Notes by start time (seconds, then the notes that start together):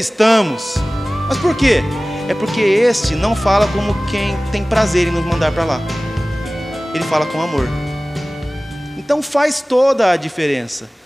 0.21 B4
0.75 G1 G2 D3 G3 B3 D4 G4 B4 E5, kick, closed hi-hat
0.91 D4 G4 B4
1.04 G3 D4 G4 B4 D5, closed hi-hat
1.33 G3 D4 G4 B4, snare, closed hi-hat
1.46 C5
1.62 G1 A4, kick, closed hi-hat
1.75 D4 G4 B4
1.88 G2 D3 G3 B3 D4 B4, closed hi-hat
1.93 G4
2.04 D4 G4 B4
2.19 G3 D4 G4 B4, closed hi-hat
2.46 G3 D4 G4 B4, snare, closed hi-hat
2.75 G3 D4 G4 B4, closed hi-hat
2.89 D4 G4 B4
3.02 C2 C3 E3 G3 C4 E4 G4 C5 E5, kick, closed hi-hat
3.17 G3 C4 E4 C5
3.32 G3 C4 E4 C5 D5, closed hi-hat
3.60 C3 E3 G3 C4 E4 A4 C5, snare, closed hi-hat
3.89 G2 C5, kick, closed hi-hat
4.04 G3 C4 E4 C5
4.17 C2 C3 G3 C4 E4 G4, closed hi-hat
4.28 B4 C5
4.32 G3 C4 E4
4.45 G3 C4 E4 C5, closed hi-hat
4.74 C3 E3 G3 C4 E4 C5, snare, closed hi-hat
5.03 G3 C4 E4 C5, closed hi-hat
5.17 G3 C4 E4 C5
5.31 A1 A2 E3 A3 C4 E4 A4 C5 D5 F#5, kick, closed hi-hat
5.45 A3 C4 E4 C5
5.60 A3 C4 E4 C5 E5, closed hi-hat
5.88 A2 E3 A3 C4 E4 C5, snare, closed hi-hat
6.17 A1, kick, closed hi-hat
6.32 A3 C4 E4 C5
6.43 A2 E3 C4 E4 A4 F#5, closed hi-hat
6.59 A3 C4 E4 C5
6.73 A3 C4 E4 C5 E5, closed hi-hat
7.01 A2 E3 A3 C4 E4 C5, snare, closed hi-hat
7.30 A3 C4 E4 C5, closed hi-hat
7.45 A3 C4 E4 C5
7.56 D2 D3 G3 D4 G4 A4 F#5, kick, closed hi-hat
7.72 D4 G4 A4
7.86 G3 D4 G4 A4, closed hi-hat
8.15 D3 G3 D4 G4 A4, snare, closed hi-hat
8.43 A1 G5, kick, closed hi-hat
8.57 D4 G4 A4
8.69 D2 D3 G3 D4 A4, closed hi-hat
8.86 D4 G4 A4
8.98 G3 D4 G4, closed hi-hat
9.03 A4
9.28 D3 G3 D4 G4 A4, snare
9.56 G3 D4 G4 A4, snare
9.69 D4 A4, snare